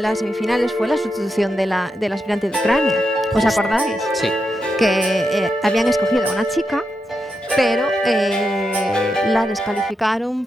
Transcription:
0.03 0.09 G4 medium
0.03 1.66 A4 medium
0.03 0.45 A4 medium
0.03 0.46 D5 medium
0.03 0.46 F5 medium
0.08 1.67 F4 medium
0.46 0.67 A4 medium
0.46 0.68 D5 medium
0.46 0.66 F5 medium
0.67 0.87 D5 soft
0.67 0.88 F5 soft
0.88 1.27 A4 medium
0.88 1.28 D5 medium
0.88 1.29 F5 medium
1.29 1.50 A4 medium
1.29 1.49 D5 medium
1.29 1.47 F5 medium
1.48 1.69 D5 soft
1.48 1.70 F5 medium
1.70 2.10 A4 medium
1.70 2.11 D5 medium
1.70 2.11 F5 medium
2.11 2.33 A4 medium
2.11 2.32 D5 medium
2.11 2.30 F5 medium
2.31 2.53 D5 soft
2.31 2.53 F5 medium
2.53 2.94 E4 medium
2.53 2.95 A4 medium
2.53 2.62 B4 medium
2.53 2.67 C5 loud
2.53 2.95 C#5 medium
2.53 2.93 E5 medium
2.53 2.95 A5 medium
2.53 shaker loud
2.61 3.34 A4 medium
2.67 3.32 C#5 loud
2.94 3.16 E4 medium
2.94 3.15 A4 medium
2.94 3.16 E5 medium
2.94 3.14 A5 medium
3.15 3.35 E4 soft
3.15 3.36 A4 soft
3.15 3.36 A5 medium
3.35 3.76 E4 medium
3.35 3.77 A4 medium
3.35 3.76 E5 medium
3.35 3.95 E5 loud
3.35 3.78 A5 medium
3.35 shaker soft
3.40 3.96 C#5 medium
3.77 3.99 E4 medium
3.77 3.98 A4 medium
3.77 3.98 E5 medium
3.77 3.98 A5 medium
3.77 shaker loud
3.99 4.18 E4 soft
3.99 4.18 A4 soft
3.99 4.07 A4 medium
3.99 4.22 C5 medium
3.99 4.19 A5 medium
4.06 4.24 G4 medium
4.19 4.60 E4 medium
4.19 4.61 A4 medium
4.19 4.62 A4 medium
4.19 4.61 C#5 medium
4.19 4.60 C#5 loud
4.19 4.60 E5 medium
4.19 4.61 A5 medium
4.61 4.81 E4 medium
4.61 5.01 G4 medium
4.61 4.81 A4 medium
4.61 5.00 C5 medium
4.61 4.82 E5 medium
4.61 4.80 A5 medium
4.81 5.01 E4 soft
4.81 5.00 A4 medium
4.81 5.02 A5 medium
4.81 shaker soft
5.02 5.42 A4 medium
5.02 5.61 A4 medium
5.02 5.43 D5 medium
5.02 5.60 D5 loud
5.02 5.44 F5 medium
5.02 shaker loud
5.43 5.64 A4 medium
5.43 5.65 D5 medium
5.43 5.63 F5 medium
5.64 5.81 G#4 medium
5.64 6.84 D5 loud
5.64 5.84 D5 soft
5.64 5.85 F5 medium
5.81 6.85 A4 medium
5.81 6.25 A4 medium
5.81 6.26 D5 medium
5.81 shaker soft
5.86 6.27 F5 medium
6.26 6.47 A4 medium
6.26 6.47 D5 medium
6.26 6.46 F5 medium
6.26 shaker loud
6.47 6.67 D5 soft
6.47 6.68 F5 medium
6.68 7.08 A4 medium
6.68 7.08 D5 medium
6.68 7.09 F5 medium
7.09 7.29 A4 medium
7.09 7.30 D5 medium
7.09 7.29 F5 medium
7.30 7.50 D5 medium
7.30 7.49 F5 medium
7.30 shaker soft
7.42 7.50 D5 medium
7.42 7.50 F5 medium
7.48 8.34 G4 medium
7.48 7.91 G4 loud
7.48 7.91 B4 medium
7.48 7.60 C#5 loud
7.48 7.91 D5 loud
7.48 7.90 F5 medium
7.48 7.92 G5 loud
7.48 shaker loud
7.60 8.32 D5 loud
7.92 8.12 G4 medium
7.92 8.12 D5 medium
7.92 8.12 F5 medium
7.92 8.11 G5 medium
8.12 8.31 G4 soft
8.12 8.32 D5 medium
8.12 8.33 G5 medium
8.31 8.72 G4 medium
8.31 8.38 C5 medium
8.31 8.73 D5 medium
8.31 8.95 F5 loud
8.31 8.72 F5 medium
8.31 8.73 G5 medium
8.31 shaker soft
8.37 8.95 B4 medium
8.73 8.94 G4 medium
8.73 8.94 D5 medium
8.73 8.94 F5 medium
8.73 8.93 G5 medium
8.73 shaker loud
8.93 9.15 G4 medium
8.93 9.14 G4 soft
8.93 9.15 B4 medium
8.93 9.14 D5 soft
8.93 9.14 G5 medium
9.14 9.54 G4 medium
9.14 9.55 G4 medium
9.14 9.56 B4 medium
9.14 9.55 D5 medium
9.14 9.54 F5 medium
9.14 9.55 G5 medium
9.55 9.76 G4 medium
9.55 9.91 B4 medium
9.55 9.76 D5 medium
9.55 9.76 F5 medium
9.55 9.91 F5 loud
9.55 9.76 G5 medium
9.76 9.91 G4 soft
9.76 9.91 D5 soft
9.76 9.91 G5 medium
9.76 shaker soft

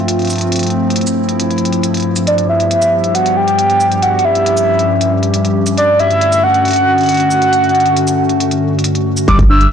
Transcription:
0.00 9.24 G2 medium
0.00 5.74 F3 medium
0.00 2.24 A3 medium
0.00 2.24 C4 medium
0.00 0.50 F4 medium
0.08 closed hi-hat medium
0.19 closed hi-hat soft
0.22 closed hi-hat soft
0.25 closed hi-hat soft
0.27 closed hi-hat soft
0.30 closed hi-hat soft
0.30 cabasa medium
0.33 closed hi-hat soft
0.36 closed hi-hat soft
0.38 closed hi-hat soft
0.41 closed hi-hat medium
0.52 2.25 E4 medium
0.52 closed hi-hat medium
0.56 closed hi-hat medium
0.59 closed hi-hat soft
0.63 closed hi-hat soft
0.67 closed hi-hat soft
0.70 closed hi-hat soft
0.90 closed hi-hat soft
0.96 closed hi-hat medium
1.01 closed hi-hat soft
1.07 cabasa medium
1.29 closed hi-hat soft
1.40 closed hi-hat medium
1.51 closed hi-hat soft
1.58 closed hi-hat soft
1.65 closed hi-hat soft
1.73 closed hi-hat soft
1.83 closed hi-hat medium
1.94 closed hi-hat soft
1.97 closed hi-hat soft
2.00 closed hi-hat soft
2.02 closed hi-hat soft
2.16 closed hi-hat soft
2.16 cabasa medium
2.27 5.74 G3 medium
2.27 4.01 B3 medium
2.27 5.74 G4 medium
2.27 2.47 D5 medium
2.27 closed hi-hat medium
2.38 closed hi-hat soft
2.49 3.16 E5 loud
2.60 closed hi-hat soft
2.71 closed hi-hat medium
2.82 closed hi-hat soft
2.82 cabasa medium
3.04 closed hi-hat soft
3.15 3.38 F#5 loud
3.15 closed hi-hat medium
3.26 closed hi-hat soft
3.37 4.04 G5 loud
3.48 closed hi-hat soft
3.59 closed hi-hat medium
3.70 closed hi-hat soft
3.80 cabasa medium
3.92 closed hi-hat soft
4.02 9.24 C#4 medium
4.02 4.26 F#5 loud
4.02 closed hi-hat medium
4.19 closed hi-hat soft
4.25 5.12 E5 medium
4.35 closed hi-hat soft
4.46 closed hi-hat medium
4.57 closed hi-hat soft
4.57 cabasa medium
4.79 closed hi-hat soft
5.01 closed hi-hat medium
5.23 closed hi-hat soft
5.34 closed hi-hat medium
5.45 closed hi-hat soft
5.67 closed hi-hat soft
5.67 cabasa medium
5.77 9.24 D3 medium
5.77 9.24 A3 medium
5.77 9.24 F#4 medium
5.77 6.01 D5 medium
5.77 closed hi-hat medium
5.99 6.45 E5 loud
5.99 closed hi-hat soft
6.11 closed hi-hat soft
6.21 closed hi-hat medium
6.32 closed hi-hat soft
6.32 cabasa medium
6.43 8.84 F#5 loud
6.54 closed hi-hat soft
6.65 closed hi-hat soft
6.68 closed hi-hat soft
6.71 closed hi-hat soft
6.73 closed hi-hat medium
6.76 closed hi-hat soft
6.98 closed hi-hat soft
7.01 closed hi-hat soft
7.03 closed hi-hat soft
7.06 closed hi-hat soft
7.09 closed hi-hat medium
7.12 closed hi-hat soft
7.14 closed hi-hat soft
7.17 closed hi-hat soft
7.20 closed hi-hat soft
7.31 cabasa medium
7.42 closed hi-hat soft
7.53 closed hi-hat medium
7.64 closed hi-hat soft
7.69 closed hi-hat soft
7.75 closed hi-hat soft
7.80 closed hi-hat soft
7.86 closed hi-hat soft
7.96 closed hi-hat medium
8.07 closed hi-hat soft
8.07 cabasa medium
8.29 closed hi-hat soft
8.40 closed hi-hat medium
8.51 closed hi-hat soft
8.79 closed hi-hat soft
8.84 closed hi-hat medium
8.95 closed hi-hat soft
9.17 cabasa medium
9.28 9.72 G1 medium
9.28 9.72 D3 medium
9.28 9.72 G3 medium
9.28 9.36 G3 loud
9.28 9.72 B3 medium
9.28 9.72 G4 medium
9.28 9.38 D6 loud
9.28 kick loud
9.28 closed hi-hat medium
9.39 kick loud
9.39 closed hi-hat soft
9.50 9.55 D4 medium
9.50 9.72 E6 loud
9.61 9.66 G3 medium
9.61 closed hi-hat medium

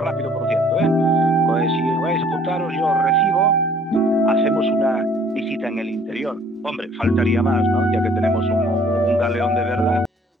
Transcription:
0.00 0.76 A2 medium
0.00 0.78 C#3 medium
0.00 0.77 B3 medium
0.00 0.78 E4 medium
0.00 0.79 G4 medium
0.05 0.43 E5 loud
0.44 0.79 E5 loud
0.80 3.88 E3 medium
0.80 3.89 B3 medium
0.80 3.90 D4 medium
0.80 3.90 E4 medium
0.80 1.62 G5 loud
0.85 3.91 G4 medium
1.60 2.33 A5 loud
2.32 2.40 F#5 medium
2.39 3.94 G5 loud
3.92 7.00 A3 medium
3.92 7.01 C#4 medium
3.92 7.02 E4 medium
3.92 5.46 E5 loud
3.96 7.02 F#4 medium
7.03 9.73 F#2 medium
7.03 9.73 A3 medium
7.03 9.74 B3 medium
7.03 9.74 E4 medium
7.08 9.75 F#4 medium
7.45 8.18 F#5 loud
8.23 8.63 E5 loud
8.62 9.41 D5 loud
9.40 9.78 F#5 loud
9.77 10.05 F#2 medium
9.77 10.05 A3 soft
9.77 10.05 B3 soft
9.77 10.05 E4 soft
9.77 10.05 A4 medium
9.77 10.05 F#5 loud

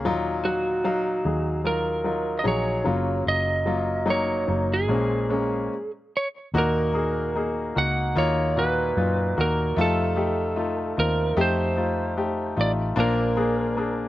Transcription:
0.05 1.21 D#2 medium
0.05 1.21 A#2 medium
0.05 0.43 F#3 medium
0.05 0.43 D#4 medium
0.05 0.43 F4 loud
0.45 0.83 F#3 medium
0.45 0.83 D#4 medium
0.45 1.61 F#4 medium
0.45 0.83 F5 medium
0.84 1.22 F#3 medium
0.84 1.23 D#4 medium
0.84 1.23 F5 medium
1.25 2.41 D#2 medium
1.25 1.63 F#3 medium
1.25 1.63 D#4 medium
1.25 1.63 G#4 medium
1.64 2.02 F#3 medium
1.64 2.03 D#4 medium
1.64 2.03 F4 medium
1.64 2.41 A#4 medium
2.04 2.43 F#3 medium
2.04 2.43 D#4 medium
2.04 2.43 F4 medium
2.39 2.45 D#5 medium
2.44 2.82 A#1 medium
2.44 2.83 F#3 medium
2.44 2.83 D#4 medium
2.44 2.83 G#4 medium
2.44 3.23 C#5 medium
2.85 3.24 F#1 medium
2.85 4.03 C#3 medium
2.85 3.62 F#3 medium
2.85 3.62 A#3 medium
2.85 3.62 F4 medium
3.26 4.44 F#1 medium
3.26 4.10 D#5 medium
3.66 4.04 F#3 medium
3.66 4.05 A#3 medium
3.66 4.05 F4 medium
4.06 4.45 F#3 medium
4.06 4.46 A#3 medium
4.06 4.46 D#4 medium
4.10 4.72 C#5 medium
4.48 4.89 F#1 loud
4.48 4.87 F#3 medium
4.48 4.87 A#3 medium
4.48 4.87 D#4 medium
4.74 5.91 G#4 medium
4.88 5.67 A#1 medium
4.88 5.67 A#2 medium
4.88 5.68 F3 medium
4.88 5.28 G#3 medium
4.88 5.28 A#3 medium
4.88 5.28 C#4 medium
5.29 5.69 G#3 medium
5.29 5.69 A#3 medium
5.29 5.70 C#4 medium
6.17 6.27 C#5 medium
6.54 7.72 D#2 loud
6.54 7.72 A#2 medium
6.54 6.92 A#3 medium
6.54 6.93 D#4 medium
6.54 6.93 F#4 medium
6.58 7.82 A#4 medium
6.94 7.33 A#3 medium
6.94 7.33 D#4 medium
6.94 7.33 G#4 medium
7.36 7.74 A#3 medium
7.36 7.74 D#4 medium
7.36 7.74 G#4 medium
7.75 8.14 C#2 medium
7.75 8.14 A#3 medium
7.75 8.14 D#4 medium
7.75 8.14 F#4 medium
7.75 8.15 F#5 medium
8.16 8.93 D#2 medium
8.16 8.54 A#3 medium
8.16 8.55 D#4 medium
8.16 8.55 F4 loud
8.16 8.59 C#5 medium
8.56 8.95 A#2 medium
8.56 8.95 D#4 medium
8.56 8.96 F#4 medium
8.56 9.40 B4 medium
8.97 9.34 F#2 medium
8.97 9.35 A#2 medium
8.97 9.35 D#4 medium
8.97 9.36 F4 medium
9.37 9.75 D#2 medium
9.37 9.75 A#3 medium
9.37 9.76 D#4 medium
9.37 9.76 F#4 medium
9.37 9.80 A#4 medium
9.76 10.94 F2 loud
9.76 10.94 C3 medium
9.76 10.14 A3 medium
9.76 10.15 D#4 medium
9.76 10.16 F4 loud
9.81 10.99 A4 loud
10.16 10.55 A3 medium
10.16 10.55 D#4 medium
10.16 10.55 G4 medium
10.56 10.95 A3 medium
10.56 10.95 D#4 medium
10.56 10.96 F4 medium
10.97 11.35 D#2 medium
10.97 11.35 C4 medium
10.97 11.35 D#4 medium
10.97 11.36 F4 medium
10.97 11.40 A#4 medium
11.37 12.53 F2 medium
11.37 11.75 A3 medium
11.37 11.75 D#4 medium
11.37 11.75 G4 loud
11.41 12.63 C5 medium
11.76 12.15 A3 medium
11.76 12.15 D#4 medium
11.76 12.16 F4 medium
12.17 12.55 A3 medium
12.17 12.55 D#4 medium
12.17 12.56 G4 medium
12.56 12.95 A1 medium
12.56 12.95 A3 medium
12.56 12.95 D#4 medium
12.56 12.95 F4 medium
12.61 12.71 D5 medium
12.96 14.08 A#1 loud
12.96 14.08 A#2 medium
12.96 14.08 F3 medium
12.96 13.35 A#3 medium
12.96 13.35 D4 medium
12.96 13.35 F4 medium
13.00 14.08 A#4 medium
13.37 13.75 A#3 medium
13.37 13.76 D4 medium
13.37 13.76 G#4 medium
13.77 14.08 A#3 medium
13.77 14.08 D4 medium
13.77 14.08 G#4 medium

